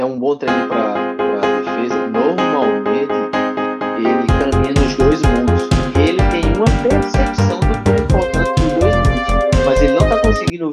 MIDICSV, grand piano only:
0, 0, Header, 1, 2, 480
1, 0, Start_track
1, 0, Tempo, 476190
1, 480, Time_signature, 4, 2, 24, 8
1, 10583, End_track
2, 0, Start_track
2, 0, Title_t, "Grand piano"
2, 0, Program_c, 0, 0
2, 479, Note_on_c, 0, 56, 98
2, 479, Note_on_c, 0, 60, 92
2, 479, Note_on_c, 0, 65, 93
2, 480, Note_on_c, 0, 68, 110
2, 613, Note_off_c, 0, 56, 0
2, 613, Note_off_c, 0, 60, 0
2, 613, Note_off_c, 0, 65, 0
2, 613, Note_off_c, 0, 68, 0
2, 720, Note_on_c, 0, 56, 77
2, 720, Note_on_c, 0, 65, 72
2, 720, Note_on_c, 0, 68, 86
2, 721, Note_on_c, 0, 60, 69
2, 853, Note_off_c, 0, 56, 0
2, 854, Note_off_c, 0, 60, 0
2, 854, Note_off_c, 0, 65, 0
2, 854, Note_off_c, 0, 68, 0
2, 959, Note_on_c, 0, 60, 68
2, 960, Note_on_c, 0, 56, 77
2, 960, Note_on_c, 0, 65, 68
2, 960, Note_on_c, 0, 68, 84
2, 1093, Note_off_c, 0, 56, 0
2, 1093, Note_off_c, 0, 60, 0
2, 1093, Note_off_c, 0, 65, 0
2, 1093, Note_off_c, 0, 68, 0
2, 1199, Note_on_c, 0, 65, 70
2, 1199, Note_on_c, 0, 68, 86
2, 1200, Note_on_c, 0, 56, 75
2, 1200, Note_on_c, 0, 60, 73
2, 1333, Note_off_c, 0, 56, 0
2, 1333, Note_off_c, 0, 65, 0
2, 1333, Note_off_c, 0, 68, 0
2, 1334, Note_off_c, 0, 60, 0
2, 1439, Note_on_c, 0, 60, 88
2, 1440, Note_on_c, 0, 56, 96
2, 1440, Note_on_c, 0, 65, 87
2, 1440, Note_on_c, 0, 68, 109
2, 1573, Note_off_c, 0, 60, 0
2, 1573, Note_off_c, 0, 65, 0
2, 1573, Note_off_c, 0, 68, 0
2, 1574, Note_off_c, 0, 56, 0
2, 1680, Note_on_c, 0, 56, 77
2, 1680, Note_on_c, 0, 60, 70
2, 1680, Note_on_c, 0, 65, 72
2, 1680, Note_on_c, 0, 68, 85
2, 1813, Note_off_c, 0, 56, 0
2, 1813, Note_off_c, 0, 60, 0
2, 1813, Note_off_c, 0, 65, 0
2, 1813, Note_off_c, 0, 68, 0
2, 1918, Note_on_c, 0, 56, 77
2, 1919, Note_on_c, 0, 60, 70
2, 1919, Note_on_c, 0, 65, 72
2, 1919, Note_on_c, 0, 68, 83
2, 2053, Note_off_c, 0, 56, 0
2, 2053, Note_off_c, 0, 60, 0
2, 2053, Note_off_c, 0, 65, 0
2, 2053, Note_off_c, 0, 68, 0
2, 2160, Note_on_c, 0, 56, 76
2, 2160, Note_on_c, 0, 65, 67
2, 2160, Note_on_c, 0, 68, 84
2, 2161, Note_on_c, 0, 60, 71
2, 2293, Note_off_c, 0, 65, 0
2, 2294, Note_off_c, 0, 56, 0
2, 2294, Note_off_c, 0, 60, 0
2, 2294, Note_off_c, 0, 68, 0
2, 2400, Note_on_c, 0, 56, 103
2, 2400, Note_on_c, 0, 60, 94
2, 2400, Note_on_c, 0, 63, 96
2, 2400, Note_on_c, 0, 68, 112
2, 2533, Note_off_c, 0, 56, 0
2, 2533, Note_off_c, 0, 60, 0
2, 2533, Note_off_c, 0, 63, 0
2, 2534, Note_off_c, 0, 68, 0
2, 2639, Note_on_c, 0, 56, 78
2, 2639, Note_on_c, 0, 60, 70
2, 2639, Note_on_c, 0, 68, 87
2, 2640, Note_on_c, 0, 63, 72
2, 2773, Note_off_c, 0, 56, 0
2, 2773, Note_off_c, 0, 60, 0
2, 2773, Note_off_c, 0, 68, 0
2, 2774, Note_off_c, 0, 63, 0
2, 2879, Note_on_c, 0, 56, 78
2, 2879, Note_on_c, 0, 60, 73
2, 2879, Note_on_c, 0, 63, 73
2, 2879, Note_on_c, 0, 68, 83
2, 3013, Note_off_c, 0, 56, 0
2, 3013, Note_off_c, 0, 60, 0
2, 3013, Note_off_c, 0, 63, 0
2, 3013, Note_off_c, 0, 68, 0
2, 3119, Note_on_c, 0, 68, 84
2, 3120, Note_on_c, 0, 63, 71
2, 3121, Note_on_c, 0, 56, 78
2, 3121, Note_on_c, 0, 60, 73
2, 3253, Note_off_c, 0, 63, 0
2, 3253, Note_off_c, 0, 68, 0
2, 3254, Note_off_c, 0, 56, 0
2, 3254, Note_off_c, 0, 60, 0
2, 3359, Note_on_c, 0, 56, 101
2, 3359, Note_on_c, 0, 60, 91
2, 3359, Note_on_c, 0, 63, 89
2, 3359, Note_on_c, 0, 68, 110
2, 3493, Note_off_c, 0, 56, 0
2, 3493, Note_off_c, 0, 60, 0
2, 3493, Note_off_c, 0, 63, 0
2, 3493, Note_off_c, 0, 68, 0
2, 3599, Note_on_c, 0, 56, 77
2, 3599, Note_on_c, 0, 60, 70
2, 3599, Note_on_c, 0, 63, 74
2, 3600, Note_on_c, 0, 68, 88
2, 3733, Note_off_c, 0, 56, 0
2, 3733, Note_off_c, 0, 60, 0
2, 3733, Note_off_c, 0, 63, 0
2, 3733, Note_off_c, 0, 68, 0
2, 3840, Note_on_c, 0, 56, 79
2, 3840, Note_on_c, 0, 60, 73
2, 3840, Note_on_c, 0, 63, 72
2, 3840, Note_on_c, 0, 68, 88
2, 3973, Note_off_c, 0, 56, 0
2, 3973, Note_off_c, 0, 63, 0
2, 3974, Note_off_c, 0, 60, 0
2, 3974, Note_off_c, 0, 68, 0
2, 4079, Note_on_c, 0, 63, 68
2, 4080, Note_on_c, 0, 56, 75
2, 4080, Note_on_c, 0, 60, 72
2, 4081, Note_on_c, 0, 67, 87
2, 4213, Note_off_c, 0, 60, 0
2, 4213, Note_off_c, 0, 63, 0
2, 4214, Note_off_c, 0, 56, 0
2, 4214, Note_off_c, 0, 67, 0
2, 4319, Note_on_c, 0, 56, 102
2, 4319, Note_on_c, 0, 60, 96
2, 4319, Note_on_c, 0, 65, 96
2, 4319, Note_on_c, 0, 68, 116
2, 4453, Note_off_c, 0, 56, 0
2, 4453, Note_off_c, 0, 60, 0
2, 4453, Note_off_c, 0, 65, 0
2, 4453, Note_off_c, 0, 68, 0
2, 4558, Note_on_c, 0, 65, 72
2, 4559, Note_on_c, 0, 56, 79
2, 4559, Note_on_c, 0, 60, 73
2, 4559, Note_on_c, 0, 68, 86
2, 4693, Note_off_c, 0, 56, 0
2, 4693, Note_off_c, 0, 60, 0
2, 4693, Note_off_c, 0, 65, 0
2, 4693, Note_off_c, 0, 68, 0
2, 4798, Note_on_c, 0, 56, 82
2, 4798, Note_on_c, 0, 60, 70
2, 4798, Note_on_c, 0, 65, 72
2, 4798, Note_on_c, 0, 68, 90
2, 4932, Note_off_c, 0, 56, 0
2, 4932, Note_off_c, 0, 60, 0
2, 4932, Note_off_c, 0, 65, 0
2, 4932, Note_off_c, 0, 68, 0
2, 5037, Note_on_c, 0, 56, 79
2, 5037, Note_on_c, 0, 60, 75
2, 5037, Note_on_c, 0, 65, 73
2, 5037, Note_on_c, 0, 68, 87
2, 5172, Note_off_c, 0, 56, 0
2, 5172, Note_off_c, 0, 60, 0
2, 5172, Note_off_c, 0, 65, 0
2, 5172, Note_off_c, 0, 68, 0
2, 5277, Note_on_c, 0, 56, 98
2, 5278, Note_on_c, 0, 60, 89
2, 5278, Note_on_c, 0, 65, 91
2, 5278, Note_on_c, 0, 68, 113
2, 5412, Note_off_c, 0, 56, 0
2, 5413, Note_off_c, 0, 60, 0
2, 5413, Note_off_c, 0, 65, 0
2, 5413, Note_off_c, 0, 68, 0
2, 5516, Note_on_c, 0, 60, 75
2, 5517, Note_on_c, 0, 56, 81
2, 5517, Note_on_c, 0, 65, 74
2, 5517, Note_on_c, 0, 68, 87
2, 5652, Note_off_c, 0, 56, 0
2, 5652, Note_off_c, 0, 60, 0
2, 5652, Note_off_c, 0, 65, 0
2, 5652, Note_off_c, 0, 68, 0
2, 5757, Note_on_c, 0, 56, 79
2, 5757, Note_on_c, 0, 60, 73
2, 5757, Note_on_c, 0, 65, 74
2, 5757, Note_on_c, 0, 68, 87
2, 5892, Note_off_c, 0, 56, 0
2, 5892, Note_off_c, 0, 60, 0
2, 5892, Note_off_c, 0, 65, 0
2, 5892, Note_off_c, 0, 68, 0
2, 5996, Note_on_c, 0, 60, 73
2, 5996, Note_on_c, 0, 68, 87
2, 5997, Note_on_c, 0, 56, 79
2, 5997, Note_on_c, 0, 65, 71
2, 6132, Note_off_c, 0, 56, 0
2, 6132, Note_off_c, 0, 60, 0
2, 6132, Note_off_c, 0, 65, 0
2, 6132, Note_off_c, 0, 68, 0
2, 6237, Note_on_c, 0, 58, 95
2, 6237, Note_on_c, 0, 62, 92
2, 6238, Note_on_c, 0, 55, 102
2, 6238, Note_on_c, 0, 67, 113
2, 6372, Note_off_c, 0, 55, 0
2, 6372, Note_off_c, 0, 58, 0
2, 6372, Note_off_c, 0, 62, 0
2, 6372, Note_off_c, 0, 67, 0
2, 6478, Note_on_c, 0, 55, 80
2, 6478, Note_on_c, 0, 58, 75
2, 6478, Note_on_c, 0, 62, 74
2, 6479, Note_on_c, 0, 70, 90
2, 6612, Note_off_c, 0, 58, 0
2, 6612, Note_off_c, 0, 62, 0
2, 6613, Note_off_c, 0, 55, 0
2, 6613, Note_off_c, 0, 70, 0
2, 6718, Note_on_c, 0, 55, 79
2, 6718, Note_on_c, 0, 67, 86
2, 6719, Note_on_c, 0, 58, 75
2, 6719, Note_on_c, 0, 62, 72
2, 6852, Note_off_c, 0, 55, 0
2, 6853, Note_off_c, 0, 58, 0
2, 6853, Note_off_c, 0, 62, 0
2, 6853, Note_off_c, 0, 67, 0
2, 6956, Note_on_c, 0, 55, 78
2, 6956, Note_on_c, 0, 58, 71
2, 6956, Note_on_c, 0, 62, 72
2, 6956, Note_on_c, 0, 67, 90
2, 7091, Note_off_c, 0, 55, 0
2, 7091, Note_off_c, 0, 67, 0
2, 7092, Note_off_c, 0, 58, 0
2, 7092, Note_off_c, 0, 62, 0
2, 7198, Note_on_c, 0, 55, 99
2, 7198, Note_on_c, 0, 62, 90
2, 7198, Note_on_c, 0, 67, 110
2, 7199, Note_on_c, 0, 58, 92
2, 7332, Note_off_c, 0, 62, 0
2, 7333, Note_off_c, 0, 55, 0
2, 7333, Note_off_c, 0, 58, 0
2, 7333, Note_off_c, 0, 67, 0
2, 7439, Note_on_c, 0, 55, 82
2, 7439, Note_on_c, 0, 58, 75
2, 7439, Note_on_c, 0, 62, 75
2, 7439, Note_on_c, 0, 70, 88
2, 7573, Note_off_c, 0, 55, 0
2, 7573, Note_off_c, 0, 58, 0
2, 7573, Note_off_c, 0, 62, 0
2, 7573, Note_off_c, 0, 70, 0
2, 7679, Note_on_c, 0, 58, 73
2, 7680, Note_on_c, 0, 55, 83
2, 7680, Note_on_c, 0, 62, 74
2, 7680, Note_on_c, 0, 67, 89
2, 7813, Note_off_c, 0, 55, 0
2, 7813, Note_off_c, 0, 58, 0
2, 7813, Note_off_c, 0, 62, 0
2, 7813, Note_off_c, 0, 67, 0
2, 7920, Note_on_c, 0, 55, 77
2, 7920, Note_on_c, 0, 58, 72
2, 7920, Note_on_c, 0, 62, 71
2, 7920, Note_on_c, 0, 67, 85
2, 8053, Note_off_c, 0, 58, 0
2, 8053, Note_off_c, 0, 67, 0
2, 8054, Note_off_c, 0, 55, 0
2, 8054, Note_off_c, 0, 62, 0
2, 10583, End_track
0, 0, End_of_file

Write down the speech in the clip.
é um bom treino para defesa. Normalmente, ele caminha nos dois mundos. E ele tem uma percepção do que é importante nos dois mundos. Mas ele não está conseguindo